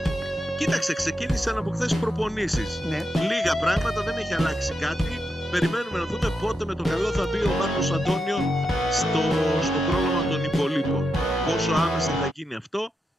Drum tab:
HH |o-o-o-o-|o-o-o-o-|o-o-o-o-|o-o-o-o-|
SD |--o---o-|--o---o-|--o---o-|--oo--o-|
BD |o---o---|o---o---|o---o--o|o---o---|

HH |o-o-o-o-|
SD |--o---o-|
BD |o---o---|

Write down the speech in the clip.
Κοίταξε, ξεκίνησαν από χθες προπονήσεις. Ναι. Λίγα πράγματα, δεν έχει αλλάξει κάτι. Περιμένουμε να δούμε πότε με το καλό θα μπει ο Μάρκος Αντώνιο στο, στο πρόγραμμα των υπολείπων. Πόσο άμεσα θα γίνει αυτό